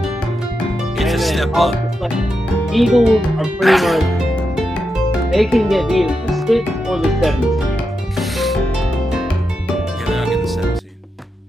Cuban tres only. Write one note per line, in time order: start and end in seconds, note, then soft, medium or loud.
0.04 0.40 D4 medium
0.41 0.78 F4 medium
0.79 0.97 D5 medium
0.98 1.16 D4 medium
1.17 1.54 G4 medium
1.54 1.91 F4 medium
1.92 2.11 G4 medium
2.11 2.30 D4 medium
2.30 2.67 A#4 medium
2.68 2.86 D#5 medium
2.87 3.05 A#4 medium
3.06 3.43 D#4 medium
3.44 3.81 G4 medium
3.81 4.00 F5 medium
4.01 4.19 F4 medium
4.20 4.56 C5 medium
4.57 4.94 A4 medium
4.95 5.13 C5 medium
5.14 5.32 F4 medium
5.33 5.70 A4 medium
5.70 5.89 D5 medium
5.89 6.08 A4 medium
6.08 6.45 D4 medium
6.47 6.83 F#4 medium
6.85 7.03 D5 medium
7.04 7.22 D4 medium
7.23 7.59 G4 medium
7.61 7.97 F4 medium
7.98 8.17 G4 medium
8.17 8.35 D4 medium
8.36 8.73 C5 medium
8.74 8.92 D#5 medium
8.93 9.11 C5 medium
9.11 9.48 D#4 medium
9.49 9.86 A4 medium
9.87 10.06 D5 medium
10.06 10.25 D4 medium
10.25 10.62 A5 medium
10.62 10.79 F4 medium